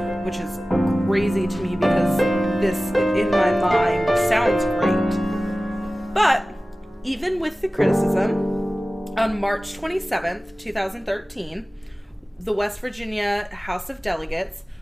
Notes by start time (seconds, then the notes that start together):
Already playing: G2 F3 C4 D#4 F4 A4 C5
0.71 G2 F3 C4
1.82 G2 F3 C4 F4 D5
2.19 D#4 C5
2.95 D#4 C5
3.33 F4 D5
3.71 A4 F5
4.07 F4 D5
4.46 D#4 C5
4.82 G#2 F#3 C#4 F#4 C#5
7.78 D3 G3
7.84 A#3 D4
7.90 G4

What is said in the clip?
which is crazy to me because mm-hmm. this in my mind sounds great. But even with the criticism, on March 27th, 2013, the West Virginia House of Delegates